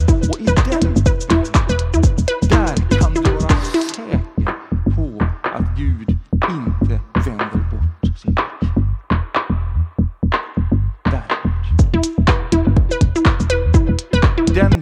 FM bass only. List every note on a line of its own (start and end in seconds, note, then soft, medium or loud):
0.23 0.30 E1 medium
0.47 0.54 E1 medium
0.82 0.92 E1 medium
0.96 1.12 G1 loud
1.30 1.41 E1 loud
1.69 1.95 E1 medium
1.94 2.01 E2 medium
2.18 2.25 E1 loud
2.42 2.49 E1 medium
2.77 2.87 E1 medium
2.91 3.07 G1 loud
3.40 3.47 D1 medium
4.13 4.20 E1 medium
4.38 4.45 E1 medium
4.72 4.82 E1 medium
4.86 5.02 G1 loud
5.21 5.31 E1 loud
5.60 5.86 E1 medium
5.84 5.91 E2 medium
6.08 6.15 E1 medium
6.33 6.40 E1 medium
6.67 6.77 E1 medium
6.81 6.98 G1 loud
7.16 7.26 E1 loud
7.55 7.80 E1 medium
7.79 7.86 E2 medium
8.03 8.10 E1 medium
8.28 8.35 E1 medium
8.62 8.72 E1 medium
8.77 8.93 G1 loud
9.11 9.21 E1 medium
9.50 9.76 E1 medium
9.74 9.81 E2 medium
9.99 10.06 E1 medium
10.23 10.30 E1 medium
10.57 10.68 E1 medium
10.72 10.88 G1 loud
11.06 11.16 E1 loud
11.45 11.71 E1 medium
11.69 11.76 E2 medium
11.94 12.01 E1 medium
12.18 12.25 E1 medium
12.52 12.63 E1 medium
12.67 12.83 G1 loud
13.01 13.11 E1 loud
13.40 13.66 E1 medium
13.64 13.71 E2 medium
13.89 13.96 E1 loud
14.13 14.20 E1 medium
14.47 14.58 E1 medium
14.62 14.75 G1 loud